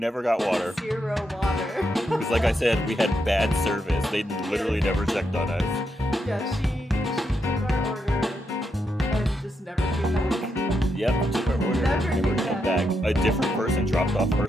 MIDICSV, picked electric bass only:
0, 0, Header, 1, 3, 480
1, 0, Start_track
1, 0, Tempo, 521286
1, 1313, Time_signature, 4, 2, 24, 8
1, 13311, End_track
2, 0, Start_track
2, 0, Title_t, "Picked electric bass"
2, 0, Program_c, 0, 34
2, 1316, Note_on_c, 0, 39, 77
2, 1413, Note_off_c, 0, 39, 0
2, 1675, Note_on_c, 0, 43, 80
2, 1773, Note_off_c, 0, 43, 0
2, 1912, Note_on_c, 0, 51, 82
2, 2011, Note_off_c, 0, 51, 0
2, 2154, Note_on_c, 0, 39, 85
2, 2252, Note_off_c, 0, 39, 0
2, 2271, Note_on_c, 0, 39, 97
2, 2371, Note_off_c, 0, 39, 0
2, 2515, Note_on_c, 0, 51, 73
2, 2613, Note_off_c, 0, 51, 0
2, 2874, Note_on_c, 0, 39, 75
2, 2991, Note_off_c, 0, 39, 0
2, 2991, Note_on_c, 0, 37, 86
2, 3091, Note_off_c, 0, 37, 0
2, 3117, Note_on_c, 0, 38, 91
2, 3214, Note_off_c, 0, 38, 0
2, 3236, Note_on_c, 0, 39, 96
2, 3334, Note_off_c, 0, 39, 0
2, 3591, Note_on_c, 0, 37, 86
2, 3691, Note_off_c, 0, 37, 0
2, 4318, Note_on_c, 0, 39, 92
2, 4416, Note_off_c, 0, 39, 0
2, 4553, Note_on_c, 0, 39, 76
2, 4653, Note_off_c, 0, 39, 0
2, 4798, Note_on_c, 0, 42, 70
2, 4896, Note_off_c, 0, 42, 0
2, 4920, Note_on_c, 0, 30, 77
2, 5017, Note_off_c, 0, 30, 0
2, 5041, Note_on_c, 0, 31, 78
2, 5138, Note_off_c, 0, 31, 0
2, 5159, Note_on_c, 0, 32, 90
2, 5257, Note_off_c, 0, 32, 0
2, 5518, Note_on_c, 0, 36, 89
2, 5617, Note_off_c, 0, 36, 0
2, 5763, Note_on_c, 0, 44, 80
2, 5860, Note_off_c, 0, 44, 0
2, 5999, Note_on_c, 0, 32, 78
2, 6098, Note_off_c, 0, 32, 0
2, 6118, Note_on_c, 0, 32, 91
2, 6217, Note_off_c, 0, 32, 0
2, 6362, Note_on_c, 0, 44, 87
2, 6460, Note_off_c, 0, 44, 0
2, 6722, Note_on_c, 0, 32, 84
2, 6820, Note_off_c, 0, 32, 0
2, 6842, Note_on_c, 0, 30, 82
2, 6940, Note_off_c, 0, 30, 0
2, 6969, Note_on_c, 0, 31, 88
2, 7088, Note_off_c, 0, 31, 0
2, 7088, Note_on_c, 0, 32, 85
2, 7184, Note_off_c, 0, 32, 0
2, 7443, Note_on_c, 0, 32, 81
2, 7541, Note_off_c, 0, 32, 0
2, 8045, Note_on_c, 0, 44, 93
2, 8143, Note_off_c, 0, 44, 0
2, 8166, Note_on_c, 0, 44, 72
2, 8263, Note_off_c, 0, 44, 0
2, 8408, Note_on_c, 0, 46, 67
2, 8505, Note_off_c, 0, 46, 0
2, 9008, Note_on_c, 0, 39, 99
2, 9360, Note_off_c, 0, 39, 0
2, 9360, Note_on_c, 0, 37, 99
2, 9459, Note_off_c, 0, 37, 0
2, 9851, Note_on_c, 0, 34, 92
2, 9945, Note_off_c, 0, 34, 0
2, 10203, Note_on_c, 0, 34, 74
2, 10398, Note_off_c, 0, 34, 0
2, 10560, Note_on_c, 0, 37, 89
2, 10658, Note_off_c, 0, 37, 0
2, 10808, Note_on_c, 0, 38, 89
2, 10902, Note_off_c, 0, 38, 0
2, 10921, Note_on_c, 0, 39, 85
2, 11214, Note_off_c, 0, 39, 0
2, 11275, Note_on_c, 0, 43, 89
2, 11374, Note_off_c, 0, 43, 0
2, 11758, Note_on_c, 0, 42, 98
2, 11855, Note_off_c, 0, 42, 0
2, 11995, Note_on_c, 0, 39, 84
2, 12191, Note_off_c, 0, 39, 0
2, 12596, Note_on_c, 0, 37, 95
2, 12692, Note_off_c, 0, 37, 0
2, 12711, Note_on_c, 0, 31, 89
2, 12809, Note_off_c, 0, 31, 0
2, 12835, Note_on_c, 0, 32, 102
2, 13127, Note_off_c, 0, 32, 0
2, 13185, Note_on_c, 0, 34, 92
2, 13284, Note_off_c, 0, 34, 0
2, 13311, End_track
3, 0, Start_track
3, 0, Title_t, "Muted picked electric bass strokes"
3, 1795, Note_on_c, 9, 29, 38
3, 1887, Note_off_c, 9, 29, 0
3, 4201, Note_on_c, 9, 29, 47
3, 4293, Note_off_c, 9, 29, 0
3, 5641, Note_on_c, 9, 29, 43
3, 5734, Note_off_c, 9, 29, 0
3, 9729, Note_on_c, 9, 29, 40
3, 9822, Note_off_c, 9, 29, 0
3, 10440, Note_on_c, 9, 29, 43
3, 10532, Note_off_c, 9, 29, 0
3, 11639, Note_on_c, 9, 29, 48
3, 11731, Note_off_c, 9, 29, 0
3, 11878, Note_on_c, 9, 29, 49
3, 11970, Note_off_c, 9, 29, 0
3, 13311, End_track
0, 0, End_of_file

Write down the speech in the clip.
never got water. Zero water. Because, like I said, we had bad service. They literally never checked on us. yeah, she she took our order and just never came back. Yep, took our order, Never never, came came, back. back. A different person dropped off our